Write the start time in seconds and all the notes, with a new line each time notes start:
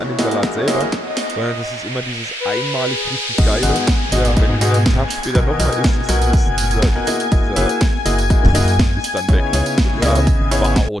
Already playing: E4 A#4 D#5 F#5 F#6, riser
0.11 G#5
0.18 F#1 A#3 E4 F#4 G#4 D#5, snare, open hi-hat
0.31 closed hi-hat
0.43 A#3 E4 F#4 G#4 D#5, kick, snare, closed hi-hat
0.56 F#2 C#5
0.68 A#3 E4 F#4 G#4 D#5, snare, open hi-hat
0.81 closed hi-hat
0.92 kick, snare, closed hi-hat
1.05 D#5
1.17 snare, open hi-hat
1.30 closed hi-hat
2.40 B4
2.64 B4
2.89 G#4
3.38 G#1 G#2 B3 D#4 F#4 G#4 D#5 G#5 G#6, kick, closed hi-hat, crash, tambourine, downlifter
3.63 G#1 G#2 B3 D#4 F#4 G#4 F#5, open hi-hat, tambourine
3.76 closed hi-hat, tambourine
3.87 kick, snare, closed hi-hat, tambourine
4.12 G#1 G#2 B3 D#4 F#4 G#4 D#5, open hi-hat, tambourine
4.25 closed hi-hat, tambourine
4.37 G#2 B3 D#4 F#4 G#4 D#5, kick, closed hi-hat, tambourine
4.49 G#2
4.61 G#2 B3 D#4 F#4 G#4 D#5, open hi-hat, tambourine
4.74 closed hi-hat, tambourine
4.86 kick, snare, closed hi-hat, tambourine
5.10 open hi-hat, tambourine
5.23 closed hi-hat, tambourine
5.35 B1 B2 B3 D#4 F#4 A#4 D#5, kick, closed hi-hat, tambourine
5.59 B1 B2 B3 D#4 F#4 A#4 D#5, open hi-hat, tambourine
5.73 closed hi-hat, tambourine
5.84 kick, snare, closed hi-hat, tambourine
6.09 B1 B2 B3 D#4 F#4 A#4 F#5, open hi-hat, tambourine
6.22 closed hi-hat, tambourine
6.33 kick, closed hi-hat, tambourine
6.46 F#1
6.58 open hi-hat, tambourine
6.71 closed hi-hat, tambourine
6.82 kick, snare, closed hi-hat, tambourine
6.96 B3 D#4 F#4 A#4 F#5
7.07 A#3 E4 F#4 G#4 D#5, open hi-hat, tambourine
7.20 closed hi-hat, tambourine
7.32 F#1 A#3 E4 F#4 G#4 D#5, kick, closed hi-hat, tambourine
7.56 F#1 A#3 E4 F#4 G#4 E5, open hi-hat, tambourine
7.69 closed hi-hat, tambourine
7.81 kick, snare, closed hi-hat, tambourine
8.05 F#1 A#3 E4 F#4 G#4 D#5, open hi-hat, tambourine
8.19 closed hi-hat, tambourine
8.30 A#3 E4 F#4 G#4 D#5, kick, closed hi-hat, tambourine
8.43 F#2
8.55 A#3 E4 F#4 G#4 D#5, open hi-hat, tambourine
8.68 closed hi-hat, tambourine
8.79 kick, snare, closed hi-hat, tambourine
9.04 open hi-hat, tambourine
9.17 closed hi-hat, tambourine
9.28 C#2 C#3 B3 D#4 E4 G#4 C#5, kick, closed hi-hat, tambourine
9.53 C#2 C#3 B3 D#4 E4 G#4 C#5, open hi-hat, tambourine
9.66 closed hi-hat, tambourine
9.78 kick, snare, closed hi-hat, tambourine
10.02 C#2 C#3 B3 D#4 E4 G#4 D#5, snare, open hi-hat, tambourine
10.15 closed hi-hat, tambourine
10.27 kick, closed hi-hat, tambourine
10.40 G#1
10.51 C#3 B3 D#4 E4 G#4 C#5, open hi-hat, tambourine
10.64 closed hi-hat, tambourine
10.76 kick, snare, closed hi-hat, tambourine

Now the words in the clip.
an dem Salat selber, sondern das ist immer dieses einmalig richtig geile. Ja. Und wenn du den dann einen Tag später nochmal isst, ist dieses, dieser, dieser Puff ist dann weg. So dieser Ja. Bau,